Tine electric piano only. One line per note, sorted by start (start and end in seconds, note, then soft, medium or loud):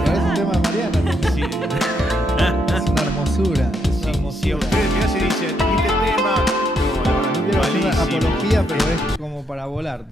0.00 0.24 D4 medium
0.00 0.23 F4 medium
0.05 0.14 E3 medium
0.05 2.35 A3 medium
0.05 2.36 C4 medium
0.05 1.50 E4 medium
0.12 2.38 F3 medium
1.52 1.70 F4 medium
1.52 1.70 A4 medium
1.70 1.81 A4 medium
1.70 1.80 C5 medium
1.81 1.99 C5 medium
1.81 1.99 E5 medium
2.00 2.10 D5 medium
2.10 2.27 A4 medium
2.10 2.28 C5 medium
2.29 2.39 F4 soft
2.29 2.56 A4 medium
2.38 4.68 G3 medium
2.38 4.68 A#3 medium
2.38 4.68 D4 medium
2.38 4.69 F4 medium
4.71 4.80 G3 medium
4.71 7.01 C4 medium
4.71 7.01 D4 medium
4.71 7.02 G4 medium
4.78 7.03 A3 medium
7.04 9.16 A3 medium
7.04 9.16 C4 medium
7.04 9.16 D4 medium
7.04 9.16 G4 medium